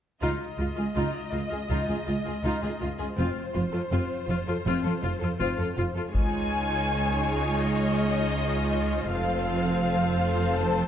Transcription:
0.21 double bass section C#2, cello section C#2, violin section D#4 D#5, viola section F4
0.58 double bass section C#2, cello section C#2, viola section F4, violin section F4
0.75 cello section C#2, viola section F4, violin section G#4
0.95 cello section C#2, double bass section C#2, violin section D#4, viola section F4
1.32 double bass section C#2, cello section C#2, violin section F4, viola section F4
1.50 cello section C#2, viola section F4, violin section G#4
1.69 double bass section C#2, cello section C#2, violin section D#4, viola section F4
1.88 cello section C#2, viola section F4, violin section G#4
2.06 double bass section C#2, cello section C#2, violin section F4, viola section F4
2.25 cello section C#2, viola section F4, violin section G#4
2.44 double bass section C#2, cello section C#2, violin section D#4, viola section F4
2.62 cello section C#2, viola section F4, violin section G#4
2.81 double bass section C#2, cello section C#2, viola section F4, violin section F4
2.98 cello section C#2, viola section F4, violin section G#4
3.16 double bass section F1, cello section F2, violin section C4 C5, viola section F4
3.54 double bass section F1, cello section F2, violin section F4, viola section F4
3.72 cello section F2, viola section F4, violin section A4
3.90 double bass section F1, cello section F2, violin section C4, viola section F4
4.28 double bass section F1, cello section F2, violin section F4, viola section F4
4.47 cello section F2, viola section F4, violin section A4
4.66 double bass section F1, cello section F2, violin section C4, viola section F4
4.84 cello section F2, viola section F4, violin section A4
5.03 double bass section F1, cello section F2, violin section F4, viola section F4
5.20 cello section F2, viola section F4, violin section A4
5.39 double bass section F1, cello section F2, violin section C4, viola section F4
5.57 cello section F2, viola section F4, violin section A4
5.76 double bass section F1, cello section F2, violin section F4, viola section F4
5.94 cello section F2, viola section F4, violin section A4
6.13 cello section C#2, double bass section C#2, viola section D#4 F4, violin section G#4 C#5 G#5, taiko
7.63 violin section D#5
9.11 double bass section F1, cello section F2, viola section C4, violin section A4 C5 F5
10.58 violin section A5

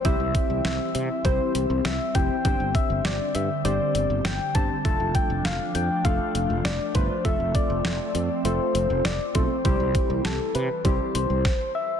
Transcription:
Already playing: analog synth pad C4
0.05 fretless electric bass C2, analog synth pad E3 G3, synth keys C4 E4 G4 C5, soft synth lead E5, kick, closed hi-hat
0.20 fretless electric bass C2
0.35 kick, closed hi-hat
0.50 fretless electric bass C2
0.65 fretless electric bass C2, soft synth lead E5, snare, closed hi-hat
0.95 fretless electric bass C3, closed hi-hat
1.25 fretless electric bass C2, synth keys C4 E4 G4 C5, soft synth lead C5, kick, closed hi-hat
1.55 fretless electric bass C2, closed hi-hat
1.70 fretless electric bass C2
1.85 fretless electric bass C2, soft synth lead E5, snare, closed hi-hat
2.15 fretless electric bass F1, synth keys C4 E4 G4 C5, soft synth lead G5, kick, closed hi-hat
2.45 fretless electric bass G1, analog synth pad D3, synth keys C4 D4 G4 C5, soft synth lead G5, kick, closed hi-hat
2.60 fretless electric bass G1
2.75 soft synth lead E5, kick, closed hi-hat
2.90 fretless electric bass G1
3.05 fretless electric bass G1, soft synth lead D5, snare, closed hi-hat
3.35 fretless electric bass G2, soft synth lead E5, closed hi-hat
3.65 fretless electric bass G1, synth keys C4 D4 G4 C5, soft synth lead D5, closed hi-hat
3.95 fretless electric bass G1, closed hi-hat
4.10 fretless electric bass G1
4.25 fretless electric bass G1, soft synth lead G5, snare, closed hi-hat
4.55 fretless electric bass G1, synth keys C4 D4 G4 C5, soft synth lead A5, kick, closed hi-hat
4.85 fretless electric bass F1, analog synth pad F3 A3 D4, synth keys A3 D4 F4 A4, soft synth lead A5, kick, closed hi-hat
5.00 fretless electric bass F1
5.15 soft synth lead G5, kick, closed hi-hat
5.30 fretless electric bass F1
5.45 fretless electric bass F1, soft synth lead F5, snare, closed hi-hat
5.75 fretless electric bass F2, soft synth lead G5, closed hi-hat
6.05 fretless electric bass F1, synth keys A3 D4 F4 A4, soft synth lead F5, kick, closed hi-hat
6.35 fretless electric bass F1, closed hi-hat
6.50 fretless electric bass F1
6.65 fretless electric bass F1, soft synth lead D5, snare, closed hi-hat
6.95 fretless electric bass G1, synth keys A3 D4 F4 B4, soft synth lead C5, kick, closed hi-hat
7.25 fretless electric bass F1, analog synth pad F3 C4, synth keys A3 C4 F4 A4, soft synth lead E5, kick, closed hi-hat
7.40 fretless electric bass F1
7.55 soft synth lead D5, kick, closed hi-hat
7.70 fretless electric bass F1
7.85 fretless electric bass F1, snare, closed hi-hat
8.15 fretless electric bass F2, closed hi-hat
8.45 fretless electric bass F1, synth keys A3 C4 F4 A4, soft synth lead C5, closed hi-hat
8.75 fretless electric bass F1, closed hi-hat
8.90 fretless electric bass F1
9.05 fretless electric bass F1, soft synth lead D5, snare, closed hi-hat
9.35 fretless electric bass B1, synth keys A3 C4 F4 A4, soft synth lead C5, kick, closed hi-hat
9.65 fretless electric bass C2, analog synth pad E3 G3, synth keys G3 C4 E4 G4, soft synth lead C5, kick, closed hi-hat
9.80 fretless electric bass C2
9.95 kick, closed hi-hat
10.10 fretless electric bass C2
10.25 fretless electric bass C2, soft synth lead A4, snare, closed hi-hat
10.55 fretless electric bass C3, soft synth lead B4, closed hi-hat
10.85 fretless electric bass C2, synth keys G3 C4 E4 G4, soft synth lead C5, kick, closed hi-hat
11.15 fretless electric bass C2, soft synth lead C5, closed hi-hat
11.30 fretless electric bass C2
11.45 kick, snare
11.75 soft synth lead E5

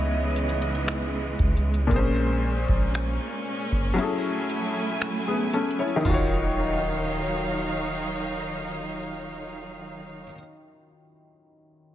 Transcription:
Already playing: 808-style bass C#2, felt piano C#3 B3 D#4 E4 C#5, string section C#3 E3 G#3 B3 D#5
0.36 closed hi-hat
0.49 closed hi-hat
0.62 closed hi-hat
0.75 closed hi-hat
0.88 finger snap, closed hi-hat
1.39 808-style bass C#2, kick, closed hi-hat
1.57 closed hi-hat
1.74 closed hi-hat
1.87 felt piano A#2 A#3
1.91 808-style bass A#1, string section A#3 C#4, felt piano C4 G#4, kick, closed hi-hat
1.96 felt piano C#4 C5
2.69 808-style bass A#1, kick
2.94 finger snap, closed hi-hat
3.72 808-style bass F#1, kick
3.94 felt piano F#3 C#4
3.98 string section F#3 A3 E4 G#5, felt piano E4 G#4, closed hi-hat
4.03 felt piano A4
4.49 closed hi-hat
5.01 finger snap, closed hi-hat
5.28 felt piano B3 G#4
5.53 felt piano C#4 A4, closed hi-hat
5.71 closed hi-hat
5.79 felt piano E4 C#5
5.88 closed hi-hat
5.96 felt piano D#3
6.00 felt piano D#4
6.05 808-style bass D#1, string section D#3 F#3 D#4 C#5 F5, felt piano F4, kick, floor tom, open hi-hat
6.10 felt piano F#4
6.14 felt piano C#5

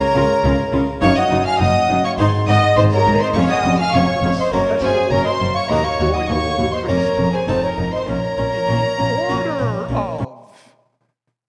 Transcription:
Already playing: harpsichord C#3 A#3 F4 A#4, violin section A#4 A#5, flute C#5
0.15 double bass section C#2, harpsichord C#3, cello section C#3, viola section F4
0.44 double bass section C#2, cello section C#3, harpsichord C#3, viola section F4
0.72 double bass section C#2, cello section C#3, harpsichord C#3, viola section F4
1.01 double bass section F#1, harpsichord F#2 A#3 D#4 A#4, cello section F#2, viola section D#4, violin section C#5 C#6, flute F5
1.16 violin section D#5 D#6, flute F#5
1.31 double bass section F#1, harpsichord F#2, cello section F#2, viola section D#4
1.46 violin section F5 F6, flute G#5
1.60 double bass section F#1, cello section F#2, harpsichord F#2, viola section D#4, violin section D#5 D#6, flute F#5
1.89 double bass section F#1, cello section F#2, harpsichord F#2, viola section D#4
2.05 violin section C#5 C#6, flute F5
2.18 double bass section G#1, harpsichord G#2 G#3 C4 D#4 G#4, cello section G#2, viola section D#4, violin section C5 C6, flute D#5
2.47 double bass section G#1, harpsichord G#2, cello section G#2, viola section D#4, violin section D#5 D#6, flute F#5
2.76 double bass section G#1, harpsichord G#2, cello section G#2, viola section D#4, violin section C5 C6, flute D#5
2.91 violin section A#4 A#5, flute C#5
3.06 double bass section G#1, harpsichord G#2, cello section G#2, viola section D#4
3.21 violin section C5 C6, flute D#5
3.33 double bass section F1, harpsichord F2 G#3 C#4 G#4, cello section F2, viola section C#4, violin section C#5 C#6, flute F5
3.48 violin section D#5 D#6, flute F#5
3.64 double bass section F1, harpsichord F2, cello section F2, viola section C#4
3.78 violin section F5 F6, flute G#5
3.93 double bass section F1, harpsichord F2, cello section F2, viola section C#4, violin section C#5 C#6, flute F5
4.23 double bass section F1, cello section F2, harpsichord F2, viola section C#4
4.38 violin section C5 C6, flute D#5
4.52 double bass section F#1, harpsichord F#2 A#3 C#4 F#4, cello section F#2, viola section C#4, violin section A#4 A#5, flute C#5
4.82 double bass section F#1, harpsichord F#2, cello section F#2, viola section C#4, violin section G#4 G#5, flute C5
5.11 double bass section F#1, cello section F#2, harpsichord F#2, viola section C#4, violin section A#4 A#5, flute C#5
5.24 violin section C5 C6, flute D#5
5.40 double bass section F#1, cello section F#2, harpsichord F#2, viola section C#4
5.54 violin section C#5 C#6, flute F5
5.69 cello section D#2, double bass section D#2, harpsichord D#2 A#3 D#4 F#4, viola section F#4, violin section A#4 A#5, flute D#5
5.84 violin section C#5 C#6, flute F5
6.00 cello section D#2, double bass section D#2, harpsichord D#2, viola section F#4
6.13 violin section D#5 D#6, flute F#5
6.27 double bass section D#2, cello section D#2, harpsichord D#2, viola section F#4, violin section C#5 C#6, flute F5
6.58 cello section D#2, double bass section D#2, harpsichord D#2, viola section F#4
6.72 violin section C5 C6, flute D#5
6.87 double bass section F1, harpsichord F2 A#3 C#4 F4, cello section F2, viola section C#4, violin section A#4 A#5, flute C#5
7.18 double bass section F1, harpsichord F2, cello section F2, viola section C#4
7.33 violin section G#4 G#5, flute C5
7.48 double bass section F1, cello section F2, harpsichord F2 C4 D#4 F4, viola section D#4, violin section A4 A5, flute C5
7.62 violin section A#4 A#5, flute C#5
7.78 double bass section F1, harpsichord F2, cello section F2, viola section D#4
7.93 violin section C5 C6, flute D#5
8.07 double bass section A#1, harpsichord A#2, cello section A#2, viola section C#4, violin section A#4 A#5, flute C#5
8.38 double bass section A#1, harpsichord A#2, cello section A#2, viola section C#4
8.68 double bass section A#1, harpsichord A#2, cello section A#2, viola section C#4
8.99 double bass section A#1, harpsichord A#2, cello section A#2, viola section C#4
9.29 double bass section A#1, harpsichord A#2 A#3 C#4 F4, cello section A#2, viola section C#4
9.59 double bass section A#1, harpsichord A#2, cello section A#2, viola section C#4
9.89 double bass section A#1, harpsichord A#2, cello section A#2, viola section C#4
10.19 double bass section A#1, harpsichord A#2, cello section A#2, viola section C#4

